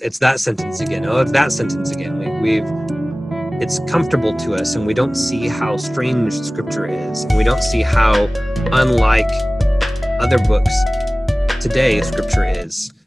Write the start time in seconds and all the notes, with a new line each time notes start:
0.58 F#2 A3 E4 F#4 C#5
0.79 C#3 E4
1.00 E3
1.21 F#3 D4
1.43 A3
1.63 F#2 C#4
1.85 C#3
2.06 E3 D4
2.26 F#2 F#4
2.47 C#3 E4
2.68 E3
2.89 F#3 D4
3.10 A3
3.31 F#2 E4
3.52 C#3 F#4
3.73 E3
3.94 E2 B3 F#4 E5
4.15 B2 E4
4.36 E3
4.57 F#3 D4
4.79 B3
4.99 E2 C#4
5.20 B2
5.42 E3 D4
5.62 D3 F#4 A4 D5
5.83 F#3 E4
6.04 A3
6.25 B3 D4
6.46 D4
6.67 D3 E4
6.88 F#3 F#4
7.09 A3
7.30 F#1 A3 E4 F#4 C#5 F#5, kick, closed hi-hat, crash
7.51 E5, closed hi-hat
7.58 closed hi-hat
7.65 closed hi-hat
7.72 C#2, closed hi-hat
7.93 F#1 D5, kick, closed hi-hat
8.14 cross-stick, clap, closed hi-hat
8.35 C#5, closed hi-hat
8.56 C#2 A2 E3, closed hi-hat
8.66 cross-stick
8.77 A1 D5, closed hi-hat
8.82 closed hi-hat
8.87 closed hi-hat
8.92 closed hi-hat
8.98 F#1 E5 F#5, kick, closed hi-hat
9.19 E5, closed hi-hat, open hi-hat
9.29 closed hi-hat
9.40 closed hi-hat
9.61 F#1 C#5 D5, kick, closed hi-hat
9.82 cross-stick, clap, closed hi-hat
9.89 closed hi-hat
9.96 closed hi-hat
10.02 E5, closed hi-hat
10.24 F#2 F#5, closed hi-hat
10.31 cross-stick, closed hi-hat
10.38 closed hi-hat
10.44 F#1, kick, closed hi-hat
10.66 E1 B3 E5 F#5, kick, closed hi-hat
10.86 E5, closed hi-hat
10.94 closed hi-hat
11.01 closed hi-hat
11.07 closed hi-hat
11.29 E1 D5, kick, closed hi-hat
11.49 cross-stick, clap, closed hi-hat
11.70 C#5, closed hi-hat
11.81 F#1
11.91 B1 F#2 E3, closed hi-hat
12.02 cross-stick
12.07 E1
12.12 D5, closed hi-hat
12.18 closed hi-hat
12.23 closed hi-hat
12.28 closed hi-hat
12.33 D1 A3 D4 B4 E5 F#5, kick, closed hi-hat
12.54 E5, closed hi-hat, open hi-hat
12.61 closed hi-hat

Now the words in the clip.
it's that sentence again. Oh it's that sentence again. We we've it's comfortable to us and we don't see how strange scripture is and we don't see how unlike other books today scripture is